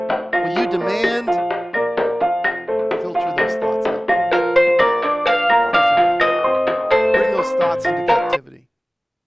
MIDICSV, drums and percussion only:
0, 0, Header, 1, 2, 480
1, 0, Start_track
1, 0, Key_signature, -2, "major"
1, 0, Tempo, 469851
1, 576, Time_signature, 4, 2, 24, 8
1, 8555, End_track
2, 0, Start_track
2, 0, Title_t, "Drums"
2, 91, Note_on_c, 9, 63, 81
2, 102, Note_on_c, 9, 60, 67
2, 102, Note_on_c, 9, 61, 83
2, 193, Note_off_c, 9, 63, 0
2, 204, Note_off_c, 9, 60, 0
2, 204, Note_off_c, 9, 61, 0
2, 337, Note_on_c, 9, 75, 65
2, 439, Note_off_c, 9, 75, 0
2, 576, Note_on_c, 9, 60, 62
2, 580, Note_on_c, 9, 63, 33
2, 678, Note_off_c, 9, 60, 0
2, 683, Note_off_c, 9, 63, 0
2, 817, Note_on_c, 9, 63, 33
2, 919, Note_off_c, 9, 63, 0
2, 1058, Note_on_c, 9, 63, 98
2, 1059, Note_on_c, 9, 75, 65
2, 1060, Note_on_c, 9, 60, 57
2, 1161, Note_off_c, 9, 63, 0
2, 1162, Note_off_c, 9, 60, 0
2, 1162, Note_off_c, 9, 75, 0
2, 1299, Note_on_c, 9, 63, 33
2, 1401, Note_off_c, 9, 63, 0
2, 1537, Note_on_c, 9, 63, 35
2, 1538, Note_on_c, 9, 60, 67
2, 1639, Note_off_c, 9, 63, 0
2, 1640, Note_off_c, 9, 60, 0
2, 1778, Note_on_c, 9, 63, 36
2, 1779, Note_on_c, 9, 75, 59
2, 1881, Note_off_c, 9, 63, 0
2, 1881, Note_off_c, 9, 75, 0
2, 2014, Note_on_c, 9, 63, 85
2, 2018, Note_on_c, 9, 60, 69
2, 2018, Note_on_c, 9, 61, 83
2, 2116, Note_off_c, 9, 63, 0
2, 2120, Note_off_c, 9, 60, 0
2, 2120, Note_off_c, 9, 61, 0
2, 2258, Note_on_c, 9, 63, 81
2, 2360, Note_off_c, 9, 63, 0
2, 2497, Note_on_c, 9, 60, 62
2, 2497, Note_on_c, 9, 63, 32
2, 2501, Note_on_c, 9, 75, 66
2, 2599, Note_off_c, 9, 60, 0
2, 2599, Note_off_c, 9, 63, 0
2, 2604, Note_off_c, 9, 75, 0
2, 2732, Note_on_c, 9, 60, 33
2, 2740, Note_on_c, 9, 63, 34
2, 2834, Note_off_c, 9, 60, 0
2, 2843, Note_off_c, 9, 63, 0
2, 2973, Note_on_c, 9, 60, 56
2, 2974, Note_on_c, 9, 63, 101
2, 3075, Note_off_c, 9, 60, 0
2, 3077, Note_off_c, 9, 63, 0
2, 3211, Note_on_c, 9, 60, 37
2, 3221, Note_on_c, 9, 63, 32
2, 3313, Note_off_c, 9, 60, 0
2, 3323, Note_off_c, 9, 63, 0
2, 3452, Note_on_c, 9, 60, 73
2, 3458, Note_on_c, 9, 75, 65
2, 3462, Note_on_c, 9, 63, 37
2, 3462, Note_on_c, 9, 64, 79
2, 3554, Note_off_c, 9, 60, 0
2, 3560, Note_off_c, 9, 75, 0
2, 3564, Note_off_c, 9, 63, 0
2, 3564, Note_off_c, 9, 64, 0
2, 3696, Note_on_c, 9, 60, 31
2, 3698, Note_on_c, 9, 63, 36
2, 3798, Note_off_c, 9, 60, 0
2, 3800, Note_off_c, 9, 63, 0
2, 3935, Note_on_c, 9, 63, 82
2, 3937, Note_on_c, 9, 60, 70
2, 3937, Note_on_c, 9, 61, 82
2, 4037, Note_off_c, 9, 63, 0
2, 4039, Note_off_c, 9, 60, 0
2, 4039, Note_off_c, 9, 61, 0
2, 4171, Note_on_c, 9, 60, 76
2, 4180, Note_on_c, 9, 75, 65
2, 4273, Note_off_c, 9, 60, 0
2, 4282, Note_off_c, 9, 75, 0
2, 4408, Note_on_c, 9, 56, 99
2, 4418, Note_on_c, 9, 63, 32
2, 4510, Note_off_c, 9, 56, 0
2, 4521, Note_off_c, 9, 63, 0
2, 4658, Note_on_c, 9, 63, 37
2, 4760, Note_off_c, 9, 63, 0
2, 4891, Note_on_c, 9, 56, 64
2, 4894, Note_on_c, 9, 63, 100
2, 4897, Note_on_c, 9, 75, 68
2, 4993, Note_off_c, 9, 56, 0
2, 4996, Note_off_c, 9, 63, 0
2, 4999, Note_off_c, 9, 75, 0
2, 5133, Note_on_c, 9, 56, 73
2, 5133, Note_on_c, 9, 63, 34
2, 5235, Note_off_c, 9, 56, 0
2, 5236, Note_off_c, 9, 63, 0
2, 5370, Note_on_c, 9, 56, 106
2, 5377, Note_on_c, 9, 63, 34
2, 5472, Note_off_c, 9, 56, 0
2, 5479, Note_off_c, 9, 63, 0
2, 5615, Note_on_c, 9, 75, 68
2, 5616, Note_on_c, 9, 63, 38
2, 5718, Note_off_c, 9, 63, 0
2, 5718, Note_off_c, 9, 75, 0
2, 5857, Note_on_c, 9, 63, 84
2, 5861, Note_on_c, 9, 56, 70
2, 5960, Note_off_c, 9, 63, 0
2, 5963, Note_off_c, 9, 56, 0
2, 6100, Note_on_c, 9, 63, 82
2, 6102, Note_on_c, 9, 56, 67
2, 6202, Note_off_c, 9, 63, 0
2, 6204, Note_off_c, 9, 56, 0
2, 6332, Note_on_c, 9, 75, 67
2, 6338, Note_on_c, 9, 63, 34
2, 6342, Note_on_c, 9, 56, 105
2, 6434, Note_off_c, 9, 75, 0
2, 6441, Note_off_c, 9, 63, 0
2, 6444, Note_off_c, 9, 56, 0
2, 6580, Note_on_c, 9, 63, 35
2, 6682, Note_off_c, 9, 63, 0
2, 6812, Note_on_c, 9, 56, 65
2, 6818, Note_on_c, 9, 63, 95
2, 6914, Note_off_c, 9, 56, 0
2, 6921, Note_off_c, 9, 63, 0
2, 7055, Note_on_c, 9, 56, 74
2, 7057, Note_on_c, 9, 63, 33
2, 7157, Note_off_c, 9, 56, 0
2, 7160, Note_off_c, 9, 63, 0
2, 7294, Note_on_c, 9, 56, 105
2, 7296, Note_on_c, 9, 75, 66
2, 7302, Note_on_c, 9, 63, 35
2, 7302, Note_on_c, 9, 64, 81
2, 7396, Note_off_c, 9, 56, 0
2, 7398, Note_off_c, 9, 75, 0
2, 7404, Note_off_c, 9, 63, 0
2, 7404, Note_off_c, 9, 64, 0
2, 7541, Note_on_c, 9, 63, 37
2, 7644, Note_off_c, 9, 63, 0
2, 7775, Note_on_c, 9, 56, 68
2, 7779, Note_on_c, 9, 63, 80
2, 7877, Note_off_c, 9, 56, 0
2, 7882, Note_off_c, 9, 63, 0
2, 8016, Note_on_c, 9, 75, 65
2, 8118, Note_off_c, 9, 75, 0
2, 8258, Note_on_c, 9, 56, 108
2, 8262, Note_on_c, 9, 63, 34
2, 8360, Note_off_c, 9, 56, 0
2, 8364, Note_off_c, 9, 63, 0
2, 8503, Note_on_c, 9, 63, 34
2, 8555, Note_off_c, 9, 63, 0
2, 8555, End_track
0, 0, End_of_file